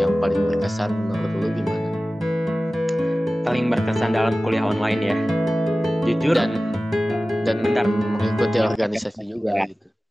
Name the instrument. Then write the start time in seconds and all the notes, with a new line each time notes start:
nylon-string guitar
Already playing: E2
0.07 G#3
0.35 G#3 D4
0.62 A2
0.89 A3
1.14 E3
1.42 C#4
1.67 A4
1.93 A3
2.21 E3
2.47 A3
2.73 E3
2.98 C#4
3.27 A4
3.51 A3
3.77 A2
3.96 A4
4.15 G#4
4.32 A4
4.52 C#4
4.71 A4
4.91 A3
5.10 C#4
5.29 E3
5.47 A4
5.66 G#4
5.84 A4
6.02 C#4
6.20 A4
6.39 A3
6.55 C#4
6.74 A2
6.92 G#4
7.10 F4
7.29 G#4
7.46 D4
7.64 G#4
7.84 G#3
8.01 D4
8.19 A2
8.38 G#4
8.58 F4